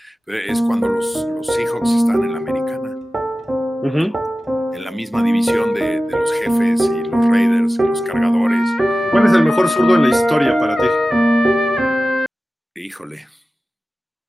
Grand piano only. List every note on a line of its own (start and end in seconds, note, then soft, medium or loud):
0.49 0.73 A#3 soft
0.82 1.06 A#4 soft
1.15 1.39 D#4 soft
1.48 1.72 A#4 medium
1.81 2.05 A#3 soft
2.14 2.38 G4 soft
2.48 2.96 C4 soft
3.14 3.38 A4 medium
3.48 3.96 C4 soft
4.14 4.38 A4 soft
4.47 4.71 C4 soft
5.14 5.38 A#3 soft
5.47 5.71 A#4 medium
5.81 6.04 D#4 soft
6.13 6.37 A#4 medium
6.46 6.70 A#3 soft
6.80 7.04 G4 medium
7.13 7.60 A#3 medium
7.79 8.03 G4 medium
8.13 8.61 A#3 soft
8.79 9.03 G4 soft
9.12 9.36 A#3 medium
9.79 10.02 A#3 soft
10.12 10.36 A#4 medium
10.46 10.69 D#4 medium
10.79 11.03 A#4 medium
11.12 11.36 A#3 medium
11.45 11.69 G4 medium
11.78 12.26 C4 medium